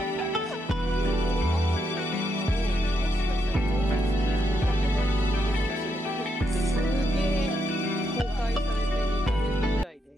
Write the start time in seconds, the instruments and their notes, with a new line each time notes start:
Already playing: synth keys E3 A3 B3 D4 G4, clean electric guitar G3 B3 G4 A4, string section A4 E5 G5 B5, downlifter
0.00 clean electric guitar D4
0.19 clean electric guitar E4
0.34 clean electric guitar A4
0.68 808-style bass E1, synth keys E3 G3 B3 D4 F#4, clean electric guitar E3 F#4 B4, string section G3 F#5 D6
1.04 synth keys E3 G3 B3 D4 G4, clean electric guitar D4
1.13 synth keys A4
1.41 808-style bass E2, clean electric guitar G3
1.76 clean electric guitar E4
1.97 clean electric guitar F#4
2.12 clean electric guitar G3
2.48 808-style bass E1, clean electric guitar E4
2.68 clean electric guitar F#4
2.83 clean electric guitar D4
3.19 clean electric guitar F#4
3.54 808-style bass G1, synth keys E3 A3 B3 D4 G4, clean electric guitar G3 A4, string section A4 A5 B5
3.90 synth keys E3 A3 B3 D4 F#4, clean electric guitar E4
4.26 clean electric guitar B3
4.62 808-style bass G1, clean electric guitar G4
4.83 clean electric guitar A4
4.98 clean electric guitar B3
5.34 clean electric guitar G4
5.54 clean electric guitar A4
5.69 clean electric guitar E4
6.05 clean electric guitar G4
6.26 clean electric guitar A4
6.40 808-style bass E1, synth keys E3 G3 B3 D4 F#4, clean electric guitar E3 F#4, string section G3 F#5 D6
6.76 synth keys E3 G3 B3 D4 D#4, clean electric guitar D4
6.84 synth keys E4
7.12 clean electric guitar G3
7.48 clean electric guitar E4
7.69 clean electric guitar F#4
7.84 clean electric guitar G3
8.19 808-style bass E1, clean electric guitar F#4 F#5
8.55 clean electric guitar D4 D5
8.91 clean electric guitar F#4
9.26 808-style bass G1, synth keys E3 A3 B3 D4 G4, clean electric guitar G3 A4 B4, string section A4 G5 B5, kick
9.61 synth keys E3 A3 B3 D4 E4, clean electric guitar D4 A4